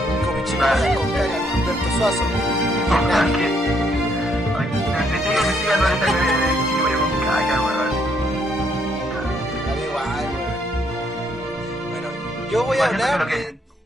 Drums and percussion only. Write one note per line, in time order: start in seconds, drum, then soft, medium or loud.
0.08 taiko medium
0.21 taiko low-mid medium
0.75 taiko medium
0.89 taiko low-mid soft
1.02 taiko low-mid medium
1.15 taiko medium
1.55 taiko medium
1.81 taiko medium
2.21 taiko medium
2.34 taiko low-mid medium
2.87 taiko medium
3.00 taiko low-mid soft
3.14 taiko low-mid soft
3.27 taiko medium
3.66 taiko medium
3.93 taiko medium
4.33 taiko medium
4.46 taiko low-mid medium
4.59 taiko mid medium
4.73 taiko low-mid medium
4.86 taiko low medium
4.99 taiko medium
5.40 taiko medium
5.80 taiko medium
6.07 taiko medium
6.46 taiko medium
7.12 taiko medium
7.52 taiko medium
7.92 taiko medium
8.18 taiko medium
8.59 taiko medium
9.25 taiko medium
9.65 taiko medium
10.06 taiko medium
10.32 taiko medium
10.73 taiko medium